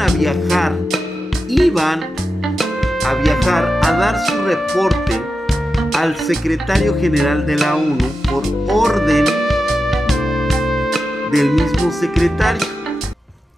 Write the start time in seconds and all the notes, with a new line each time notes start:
0.06 F2 F#3 D#4, kick, closed hi-hat
0.10 F4 G#4
0.19 A4
0.50 D4, closed hi-hat
0.91 D#4, cross-stick, closed hi-hat
1.33 muted clean electric guitar stroke, kick, closed hi-hat
1.57 D#4, kick
1.77 closed hi-hat
2.02 C4
2.18 F#2, muted clean electric guitar stroke, closed hi-hat
2.44 D4
2.58 A3, cross-stick, closed hi-hat
2.62 C5
2.83 kick
3.00 A1, muted clean electric guitar stroke, closed hi-hat
3.26 C4, kick
3.38 A#3 C4, kick
3.42 A#1 C5 D5 A5, closed hi-hat
3.47 D4
3.83 C4 F5, kick, closed hi-hat
4.12 F5
4.25 D4 D5, cross-stick, closed hi-hat
4.68 muted clean electric guitar stroke, closed hi-hat
4.91 D4, kick
5.07 kick, closed hi-hat
5.11 C4 A#4
5.49 D2, muted clean electric guitar stroke, kick, closed hi-hat
5.74 A#3, kick
5.92 cross-stick, closed hi-hat
6.19 D4, muted fingered electric bass stroke
6.34 A#1, muted clean electric guitar stroke, closed hi-hat
6.60 C4
6.73 D2 E3 D4, kick, closed hi-hat
6.77 F3 E4 C5
7.16 D4, closed hi-hat
7.58 F4, cross-stick, closed hi-hat
8.00 muted clean electric guitar stroke, kick, open hi-hat
8.24 F4, kick
8.40 G3 D4
8.44 G1 F4 A4, closed hi-hat
8.53 B4
8.70 B3
8.85 A1 D5, muted clean electric guitar stroke, closed hi-hat
9.11 D4
9.26 A#3, cross-stick, closed hi-hat
9.50 kick
9.68 B1, muted clean electric guitar stroke, closed hi-hat
9.93 B3, kick
10.06 C2 A3 D4, kick, closed hi-hat
10.11 E4 A4 C5
10.50 C4, kick, closed hi-hat
10.92 D4, cross-stick, closed hi-hat
11.30 A#4
11.35 B4, muted clean electric guitar stroke, closed hi-hat
11.58 D4, kick
11.74 C4 G4, kick
11.78 closed hi-hat
12.16 E2, muted clean electric guitar stroke, kick, closed hi-hat
12.41 B3, kick
12.60 cross-stick, closed hi-hat
12.86 D4
13.01 G1, muted clean electric guitar stroke, closed hi-hat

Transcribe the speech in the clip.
a viajar, iban a viajar a dar su reporte al secretario general de la ONU por orden del mismo secretario.